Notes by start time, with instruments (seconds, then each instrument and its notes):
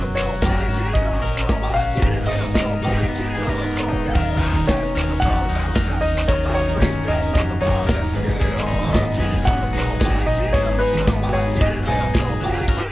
Already playing: fingered electric bass F#1, steel-string acoustic guitar F#3 C#4 F#4 A#4, clean electric guitar F#3
0.15 clean electric guitar F#4, upright piano C#5, open hi-hat
0.27 steel-string acoustic guitar C#4 F#4 A#4
0.42 fingered electric bass F#2, clean electric guitar A#4, kick, snare, closed hi-hat
0.68 fingered electric bass G#2, steel-string acoustic guitar F#3 C#4 F#4 A#4, clean electric guitar F#4, open hi-hat
0.83 steel-string acoustic guitar C#4 F#4 A#4
0.94 fingered electric bass G#1, clean electric guitar C#4, upright piano D#5, kick, closed hi-hat
1.21 fingered electric bass A#1, steel-string acoustic guitar F#3 C#4 F#4 A#4, clean electric guitar A#4, open hi-hat
1.49 fingered electric bass G#1, steel-string acoustic guitar F#3 C#4 F#4 A#4, clean electric guitar C#4, kick, snare, closed hi-hat
1.74 fingered electric bass A#1, clean electric guitar F#4, upright piano F5, open hi-hat
2.02 fingered electric bass G#1, clean electric guitar G#2, steel-string acoustic guitar G#2 D#3 G#3 B3 D#4 A#4, kick, closed hi-hat
2.27 clean electric guitar D#4, upright piano D#5, open hi-hat
2.43 steel-string acoustic guitar G#3 B3 D#4 A#4
2.55 fingered electric bass G#2, clean electric guitar A#4, upright piano D#5, kick, snare, closed hi-hat
2.82 fingered electric bass G#2, steel-string acoustic guitar G#3 B3 D#4 A#4, clean electric guitar D#4, open hi-hat
2.97 steel-string acoustic guitar G#3 B3 D#4 A#4
3.09 clean electric guitar B3
3.35 steel-string acoustic guitar G#3 B3 D#4 A#4, clean electric guitar G#4
3.49 clean electric guitar A#4
3.62 steel-string acoustic guitar G#3 B3 D#4 A#4, clean electric guitar B3
3.89 clean electric guitar D#4
4.15 fingered electric bass D#2, clean electric guitar D#3 A#4, steel-string acoustic guitar F#3 C#4 D#4 A#4, kick, crash
4.41 clean electric guitar D#4, open hi-hat
4.56 steel-string acoustic guitar D#3 F#3 C#4 D#4 A#4
4.67 fingered electric bass D#3, clean electric guitar C#4, upright piano C#5, kick, snare, hi-hat pedal, ride
4.95 fingered electric bass D#2, clean electric guitar A#4, open hi-hat
5.08 steel-string acoustic guitar C#4 D#4 A#4
5.20 fingered electric bass F2, clean electric guitar F#3, upright piano F#5, kick, hi-hat pedal, ride
5.48 fingered electric bass D#2, steel-string acoustic guitar F#3 C#4 D#4 A#4, clean electric guitar D#4, open hi-hat
5.75 fingered electric bass F2, clean electric guitar A#4, kick, snare, hi-hat pedal, ride
5.88 steel-string acoustic guitar C#4 D#4 A#4
6.01 fingered electric bass D#2, clean electric guitar D#4, upright piano D#5, open hi-hat
6.27 fingered electric bass D#2, clean electric guitar D#3 A#4, steel-string acoustic guitar F#3 C#4 D#4 A#4, upright piano C#5, kick, hi-hat pedal, ride
6.54 clean electric guitar D#4, upright piano C#5, open hi-hat
6.68 steel-string acoustic guitar D#3 F#3 C#4 D#4 A#4
6.81 fingered electric bass D#3, clean electric guitar C#4, kick, snare, hi-hat pedal, ride
7.08 fingered electric bass D#2, clean electric guitar A#4, upright piano D#5, open hi-hat
7.21 steel-string acoustic guitar C#4 D#4 A#4
7.33 fingered electric bass F2, clean electric guitar F#3, upright piano D#5, kick, hi-hat pedal, ride
7.60 fingered electric bass F#2, steel-string acoustic guitar F#3 C#4 D#4 A#4, clean electric guitar D#4, upright piano C#5, open hi-hat
7.86 fingered electric bass D#2, clean electric guitar A#4, kick, snare, hi-hat pedal, ride
8.01 steel-string acoustic guitar C#4 D#4 A#4
8.13 fingered electric bass G#1, clean electric guitar G#2, steel-string acoustic guitar G#2 D#3 F#3 B3 D#4 G#4, open hi-hat
8.39 clean electric guitar G#2 G#4, kick, hi-hat pedal, ride
8.66 clean electric guitar D#4, open hi-hat
8.80 steel-string acoustic guitar G#2 D#3 F#3 B3 D#4 G#4
8.93 fingered electric bass G#2, clean electric guitar B3, upright piano D#5, kick, snare, hi-hat pedal, ride
9.20 fingered electric bass F#2, clean electric guitar G#4, open hi-hat
9.34 steel-string acoustic guitar F#3 B3 D#4 G#4
9.45 fingered electric bass G#1, clean electric guitar F#3, upright piano F#5, kick, hi-hat pedal, ride
9.73 fingered electric bass A#1, steel-string acoustic guitar F#3 B3 D#4 G#4, clean electric guitar D#4, open hi-hat
10.00 fingered electric bass G#1, clean electric guitar G#4, kick, snare, hi-hat pedal, ride
10.14 steel-string acoustic guitar F#3 B3 D#4 G#4
10.26 fingered electric bass A#1, clean electric guitar D#4, upright piano D#5, open hi-hat
10.53 fingered electric bass G#1, clean electric guitar G#2 G#4, steel-string acoustic guitar F#3 B3 D#4 G#4, upright piano C#5, kick, hi-hat pedal, ride
10.79 clean electric guitar D#4, upright piano B4, open hi-hat
10.93 steel-string acoustic guitar G#2 D#3 F#3 B3 D#4 G#4
11.07 fingered electric bass G#2, clean electric guitar B3, kick, snare, hi-hat pedal, ride
11.33 fingered electric bass G#2, clean electric guitar G#4, upright piano C#5, open hi-hat
11.46 steel-string acoustic guitar F#3 B3 D#4 G#4
11.61 fingered electric bass G#1, clean electric guitar F#3, upright piano D#5, kick, hi-hat pedal, ride
11.87 fingered electric bass A#1, steel-string acoustic guitar F#3 B3 D#4 G#4, clean electric guitar D#4, upright piano G#5, open hi-hat
12.14 fingered electric bass B1, clean electric guitar G#4, kick, snare, hi-hat pedal, ride
12.27 steel-string acoustic guitar F#3 B3 D#4 G#4
12.40 fingered electric bass F#1, clean electric guitar F#3, steel-string acoustic guitar F#3 C#4 F4 A#4, open hi-hat
12.67 analog synth pad C#3 F#3 A#3 C#4, clean electric guitar F#3 A#4, kick, hi-hat pedal, ride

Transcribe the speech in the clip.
the floor. What? Get it on the floor. What? Get it on the floor. What? Get it, get it on the floor. Ride this motherfucker. Bounce to this motherfucker. Freak this motherfucker. Let's get it on. Get it on the floor. What? Get it on the floor. What? Get it on the floor. Get it, get